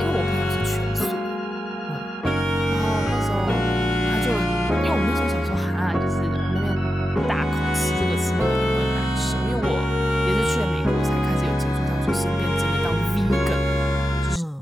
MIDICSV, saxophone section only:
0, 0, Header, 1, 2, 480
1, 0, Start_track
1, 0, Key_signature, 6, "major"
1, 0, Tempo, 819672
1, 1315, Time_signature, 6, 3, 24, 8
1, 8408, End_track
2, 0, Start_track
2, 0, Title_t, "Saxophone section"
2, 0, Program_c, 0, 65
2, 0, Note_on_c, 0, 58, 68
2, 0, Note_on_c, 0, 61, 71
2, 0, Note_on_c, 0, 66, 98
2, 815, Note_off_c, 0, 58, 0
2, 815, Note_off_c, 0, 61, 0
2, 838, Note_off_c, 0, 66, 0
2, 1317, Note_on_c, 0, 70, 117
2, 1323, Note_on_c, 0, 63, 88
2, 1324, Note_on_c, 0, 61, 88
2, 1773, Note_off_c, 0, 70, 0
2, 1794, Note_on_c, 0, 68, 93
2, 2017, Note_off_c, 0, 61, 0
2, 2017, Note_off_c, 0, 63, 0
2, 2035, Note_off_c, 0, 68, 0
2, 2044, Note_on_c, 0, 66, 104
2, 2052, Note_on_c, 0, 62, 77
2, 2514, Note_on_c, 0, 65, 98
2, 2521, Note_off_c, 0, 66, 0
2, 2742, Note_off_c, 0, 62, 0
2, 2752, Note_on_c, 0, 61, 94
2, 2756, Note_off_c, 0, 65, 0
2, 2758, Note_on_c, 0, 53, 70
2, 2761, Note_on_c, 0, 54, 67
2, 3453, Note_off_c, 0, 61, 0
2, 3455, Note_off_c, 0, 53, 0
2, 3457, Note_off_c, 0, 54, 0
2, 4207, Note_on_c, 0, 61, 77
2, 4207, Note_on_c, 0, 66, 103
2, 4211, Note_on_c, 0, 59, 73
2, 4900, Note_off_c, 0, 61, 0
2, 4900, Note_off_c, 0, 66, 0
2, 4902, Note_off_c, 0, 59, 0
2, 4919, Note_on_c, 0, 69, 119
2, 4920, Note_on_c, 0, 63, 89
2, 4924, Note_on_c, 0, 66, 89
2, 5399, Note_off_c, 0, 69, 0
2, 5616, Note_off_c, 0, 63, 0
2, 5618, Note_off_c, 0, 66, 0
2, 5638, Note_on_c, 0, 61, 73
2, 5639, Note_on_c, 0, 66, 77
2, 5642, Note_on_c, 0, 70, 106
2, 6334, Note_off_c, 0, 61, 0
2, 6334, Note_off_c, 0, 66, 0
2, 6336, Note_off_c, 0, 70, 0
2, 6363, Note_on_c, 0, 68, 90
2, 6364, Note_on_c, 0, 59, 69
2, 6369, Note_on_c, 0, 63, 71
2, 6900, Note_off_c, 0, 68, 0
2, 7056, Note_off_c, 0, 59, 0
2, 7059, Note_off_c, 0, 63, 0
2, 7077, Note_on_c, 0, 70, 113
2, 7082, Note_on_c, 0, 65, 82
2, 7085, Note_on_c, 0, 61, 77
2, 7771, Note_off_c, 0, 70, 0
2, 7774, Note_off_c, 0, 65, 0
2, 7775, Note_off_c, 0, 61, 0
2, 7801, Note_on_c, 0, 65, 78
2, 7802, Note_on_c, 0, 73, 107
2, 7803, Note_on_c, 0, 70, 81
2, 8276, Note_off_c, 0, 73, 0
2, 8408, Note_off_c, 0, 65, 0
2, 8408, Note_off_c, 0, 70, 0
2, 8408, End_track
0, 0, End_of_file